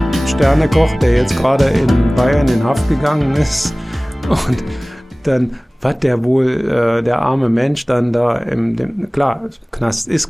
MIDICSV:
0, 0, Header, 1, 6, 480
1, 0, Start_track
1, 0, Key_signature, 0, "minor"
1, 0, Tempo, 587084
1, 1543, Time_signature, 4, 2, 24, 8
1, 7324, End_track
2, 0, Start_track
2, 0, Title_t, "Analog synth pad"
2, 0, Program_c, 0, 89
2, 0, Note_on_c, 0, 69, 79
2, 0, Note_on_c, 0, 76, 71
2, 0, Note_on_c, 0, 79, 71
2, 0, Note_on_c, 0, 81, 90
2, 1511, Note_off_c, 0, 76, 0
2, 1512, Note_off_c, 0, 79, 0
2, 1512, Note_off_c, 0, 81, 0
2, 1513, Note_off_c, 0, 69, 0
2, 1542, Note_on_c, 0, 69, 83
2, 1545, Note_on_c, 0, 84, 87
2, 1546, Note_on_c, 0, 79, 74
2, 1548, Note_on_c, 0, 76, 73
2, 3443, Note_off_c, 0, 79, 0
2, 3444, Note_off_c, 0, 76, 0
2, 3466, Note_on_c, 0, 74, 74
2, 3468, Note_on_c, 0, 78, 78
2, 5348, Note_off_c, 0, 69, 0
2, 5349, Note_off_c, 0, 84, 0
2, 5365, Note_off_c, 0, 74, 0
2, 5365, Note_off_c, 0, 78, 0
2, 7324, End_track
3, 0, Start_track
3, 0, Title_t, "Grand piano"
3, 0, Program_c, 1, 0
3, 0, Note_on_c, 1, 64, 96
3, 1035, Note_off_c, 1, 64, 0
3, 7324, End_track
4, 0, Start_track
4, 0, Title_t, "Grand piano"
4, 0, Program_c, 2, 0
4, 0, Control_c, 2, 64, 127
4, 0, Note_on_c, 2, 55, 71
4, 0, Note_on_c, 2, 59, 58
4, 0, Note_on_c, 2, 60, 64
4, 0, Note_on_c, 2, 64, 75
4, 1507, Note_off_c, 2, 55, 0
4, 1509, Note_off_c, 2, 59, 0
4, 1511, Note_off_c, 2, 60, 0
4, 1517, Note_off_c, 2, 64, 0
4, 1537, Note_on_c, 2, 55, 82
4, 1543, Note_on_c, 2, 59, 72
4, 1548, Note_on_c, 2, 60, 72
4, 1554, Control_c, 2, 64, 0
4, 1555, Note_on_c, 2, 64, 89
4, 1686, Control_c, 2, 64, 127
4, 3425, Note_off_c, 2, 55, 0
4, 3428, Note_off_c, 2, 59, 0
4, 3431, Note_off_c, 2, 60, 0
4, 3435, Note_off_c, 2, 64, 0
4, 3459, Note_on_c, 2, 54, 79
4, 3465, Note_on_c, 2, 57, 76
4, 3470, Note_on_c, 2, 60, 74
4, 3472, Control_c, 2, 64, 0
4, 3479, Note_on_c, 2, 64, 82
4, 3621, Control_c, 2, 64, 127
4, 4666, Note_on_c, 2, 84, 71
4, 4776, Note_off_c, 2, 84, 0
4, 4781, Note_on_c, 2, 81, 64
4, 4893, Note_off_c, 2, 81, 0
4, 4901, Note_on_c, 2, 78, 69
4, 5124, Note_off_c, 2, 78, 0
4, 5143, Note_on_c, 2, 74, 72
4, 5347, Note_off_c, 2, 54, 0
4, 5350, Note_off_c, 2, 57, 0
4, 5353, Note_off_c, 2, 60, 0
4, 5358, Note_off_c, 2, 64, 0
4, 5365, Note_off_c, 2, 74, 0
4, 5391, Control_c, 2, 64, 0
4, 7324, End_track
5, 0, Start_track
5, 0, Title_t, "Slap bass"
5, 0, Program_c, 3, 36
5, 0, Note_on_c, 3, 33, 92
5, 106, Note_off_c, 3, 33, 0
5, 106, Note_on_c, 3, 36, 94
5, 290, Note_off_c, 3, 36, 0
5, 346, Note_on_c, 3, 33, 92
5, 530, Note_off_c, 3, 33, 0
5, 587, Note_on_c, 3, 45, 101
5, 770, Note_off_c, 3, 45, 0
5, 943, Note_on_c, 3, 43, 88
5, 1035, Note_off_c, 3, 43, 0
5, 1066, Note_on_c, 3, 40, 94
5, 1157, Note_off_c, 3, 40, 0
5, 1306, Note_on_c, 3, 31, 78
5, 1397, Note_off_c, 3, 31, 0
5, 1429, Note_on_c, 3, 32, 85
5, 1519, Note_off_c, 3, 32, 0
5, 1545, Note_on_c, 3, 33, 95
5, 1728, Note_off_c, 3, 33, 0
5, 1779, Note_on_c, 3, 33, 91
5, 1965, Note_off_c, 3, 33, 0
5, 2263, Note_on_c, 3, 33, 88
5, 2447, Note_off_c, 3, 33, 0
5, 2620, Note_on_c, 3, 33, 94
5, 2713, Note_off_c, 3, 33, 0
5, 2741, Note_on_c, 3, 45, 100
5, 2926, Note_off_c, 3, 45, 0
5, 2983, Note_on_c, 3, 33, 98
5, 3218, Note_off_c, 3, 33, 0
5, 3218, Note_on_c, 3, 37, 87
5, 3460, Note_off_c, 3, 37, 0
5, 3460, Note_on_c, 3, 38, 110
5, 3645, Note_off_c, 3, 38, 0
5, 3697, Note_on_c, 3, 38, 106
5, 3883, Note_off_c, 3, 38, 0
5, 4180, Note_on_c, 3, 38, 88
5, 4365, Note_off_c, 3, 38, 0
5, 4537, Note_on_c, 3, 38, 90
5, 4631, Note_off_c, 3, 38, 0
5, 4652, Note_on_c, 3, 50, 100
5, 4840, Note_off_c, 3, 50, 0
5, 4896, Note_on_c, 3, 38, 99
5, 5082, Note_off_c, 3, 38, 0
5, 5137, Note_on_c, 3, 37, 81
5, 5323, Note_off_c, 3, 37, 0
5, 7324, End_track
6, 0, Start_track
6, 0, Title_t, "Drums"
6, 106, Note_on_c, 9, 42, 88
6, 114, Note_on_c, 9, 38, 127
6, 114, Note_on_c, 9, 54, 89
6, 187, Note_off_c, 9, 42, 0
6, 196, Note_off_c, 9, 38, 0
6, 196, Note_off_c, 9, 54, 0
6, 345, Note_on_c, 9, 46, 72
6, 346, Note_on_c, 9, 36, 96
6, 355, Note_on_c, 9, 54, 54
6, 427, Note_off_c, 9, 46, 0
6, 428, Note_off_c, 9, 36, 0
6, 436, Note_off_c, 9, 54, 0
6, 475, Note_on_c, 9, 38, 33
6, 557, Note_off_c, 9, 38, 0
6, 587, Note_on_c, 9, 36, 93
6, 589, Note_on_c, 9, 54, 44
6, 591, Note_on_c, 9, 42, 95
6, 669, Note_off_c, 9, 36, 0
6, 671, Note_off_c, 9, 54, 0
6, 673, Note_off_c, 9, 42, 0
6, 826, Note_on_c, 9, 36, 100
6, 831, Note_on_c, 9, 42, 66
6, 834, Note_on_c, 9, 54, 39
6, 908, Note_off_c, 9, 36, 0
6, 912, Note_off_c, 9, 42, 0
6, 916, Note_off_c, 9, 54, 0
6, 956, Note_on_c, 9, 38, 35
6, 1038, Note_off_c, 9, 38, 0
6, 1067, Note_on_c, 9, 42, 81
6, 1070, Note_on_c, 9, 54, 91
6, 1077, Note_on_c, 9, 38, 57
6, 1149, Note_off_c, 9, 42, 0
6, 1152, Note_off_c, 9, 54, 0
6, 1159, Note_off_c, 9, 38, 0
6, 1301, Note_on_c, 9, 46, 74
6, 1311, Note_on_c, 9, 38, 94
6, 1311, Note_on_c, 9, 54, 31
6, 1382, Note_off_c, 9, 46, 0
6, 1393, Note_off_c, 9, 38, 0
6, 1393, Note_off_c, 9, 54, 0
6, 1434, Note_on_c, 9, 38, 89
6, 1516, Note_off_c, 9, 38, 0
6, 1543, Note_on_c, 9, 42, 82
6, 1545, Note_on_c, 9, 36, 110
6, 1551, Note_on_c, 9, 54, 36
6, 1625, Note_off_c, 9, 42, 0
6, 1627, Note_off_c, 9, 36, 0
6, 1633, Note_off_c, 9, 54, 0
6, 1782, Note_on_c, 9, 54, 53
6, 1785, Note_on_c, 9, 42, 75
6, 1789, Note_on_c, 9, 38, 37
6, 1863, Note_off_c, 9, 54, 0
6, 1866, Note_off_c, 9, 42, 0
6, 1871, Note_off_c, 9, 38, 0
6, 1906, Note_on_c, 9, 36, 90
6, 1987, Note_off_c, 9, 36, 0
6, 2023, Note_on_c, 9, 42, 93
6, 2028, Note_on_c, 9, 54, 82
6, 2031, Note_on_c, 9, 38, 112
6, 2105, Note_off_c, 9, 42, 0
6, 2110, Note_off_c, 9, 54, 0
6, 2113, Note_off_c, 9, 38, 0
6, 2262, Note_on_c, 9, 46, 77
6, 2265, Note_on_c, 9, 36, 103
6, 2271, Note_on_c, 9, 54, 54
6, 2343, Note_off_c, 9, 46, 0
6, 2347, Note_off_c, 9, 36, 0
6, 2353, Note_off_c, 9, 54, 0
6, 2391, Note_on_c, 9, 38, 32
6, 2473, Note_off_c, 9, 38, 0
6, 2504, Note_on_c, 9, 42, 94
6, 2506, Note_on_c, 9, 54, 44
6, 2586, Note_off_c, 9, 42, 0
6, 2587, Note_off_c, 9, 54, 0
6, 2743, Note_on_c, 9, 36, 100
6, 2745, Note_on_c, 9, 42, 67
6, 2745, Note_on_c, 9, 54, 42
6, 2825, Note_off_c, 9, 36, 0
6, 2827, Note_off_c, 9, 42, 0
6, 2827, Note_off_c, 9, 54, 0
6, 2867, Note_on_c, 9, 38, 33
6, 2949, Note_off_c, 9, 38, 0
6, 2976, Note_on_c, 9, 42, 84
6, 2982, Note_on_c, 9, 54, 82
6, 2986, Note_on_c, 9, 38, 102
6, 3058, Note_off_c, 9, 42, 0
6, 3064, Note_off_c, 9, 54, 0
6, 3067, Note_off_c, 9, 38, 0
6, 3212, Note_on_c, 9, 46, 80
6, 3219, Note_on_c, 9, 36, 82
6, 3294, Note_off_c, 9, 46, 0
6, 3301, Note_off_c, 9, 36, 0
6, 3458, Note_on_c, 9, 42, 80
6, 3459, Note_on_c, 9, 54, 36
6, 3461, Note_on_c, 9, 36, 105
6, 3540, Note_off_c, 9, 42, 0
6, 3541, Note_off_c, 9, 54, 0
6, 3543, Note_off_c, 9, 36, 0
6, 3695, Note_on_c, 9, 54, 50
6, 3700, Note_on_c, 9, 42, 81
6, 3704, Note_on_c, 9, 38, 33
6, 3777, Note_off_c, 9, 54, 0
6, 3782, Note_off_c, 9, 42, 0
6, 3786, Note_off_c, 9, 38, 0
6, 3821, Note_on_c, 9, 36, 94
6, 3902, Note_off_c, 9, 36, 0
6, 3935, Note_on_c, 9, 42, 88
6, 3943, Note_on_c, 9, 38, 117
6, 3943, Note_on_c, 9, 54, 88
6, 4017, Note_off_c, 9, 42, 0
6, 4025, Note_off_c, 9, 38, 0
6, 4025, Note_off_c, 9, 54, 0
6, 4172, Note_on_c, 9, 46, 74
6, 4179, Note_on_c, 9, 36, 98
6, 4184, Note_on_c, 9, 54, 50
6, 4253, Note_off_c, 9, 46, 0
6, 4261, Note_off_c, 9, 36, 0
6, 4265, Note_off_c, 9, 54, 0
6, 4306, Note_on_c, 9, 38, 33
6, 4387, Note_off_c, 9, 38, 0
6, 4421, Note_on_c, 9, 42, 93
6, 4423, Note_on_c, 9, 54, 40
6, 4425, Note_on_c, 9, 38, 57
6, 4503, Note_off_c, 9, 42, 0
6, 4505, Note_off_c, 9, 54, 0
6, 4507, Note_off_c, 9, 38, 0
6, 4548, Note_on_c, 9, 38, 57
6, 4630, Note_off_c, 9, 38, 0
6, 4666, Note_on_c, 9, 42, 64
6, 4666, Note_on_c, 9, 54, 42
6, 4748, Note_off_c, 9, 42, 0
6, 4748, Note_off_c, 9, 54, 0
6, 4784, Note_on_c, 9, 48, 63
6, 4865, Note_off_c, 9, 48, 0
6, 4901, Note_on_c, 9, 42, 78
6, 4902, Note_on_c, 9, 54, 80
6, 4904, Note_on_c, 9, 47, 77
6, 4983, Note_off_c, 9, 42, 0
6, 4983, Note_off_c, 9, 54, 0
6, 4986, Note_off_c, 9, 47, 0
6, 5140, Note_on_c, 9, 46, 71
6, 5144, Note_on_c, 9, 43, 96
6, 5222, Note_off_c, 9, 46, 0
6, 5226, Note_off_c, 9, 43, 0
6, 5260, Note_on_c, 9, 43, 80
6, 5341, Note_off_c, 9, 43, 0
6, 7324, End_track
0, 0, End_of_file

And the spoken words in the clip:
Sternekoch, der jetzt gerade in Bayern in Haft gegangen ist. Und dann, was der wohl, äh, der arme Mensch dann da im, dem, klar, Knast ist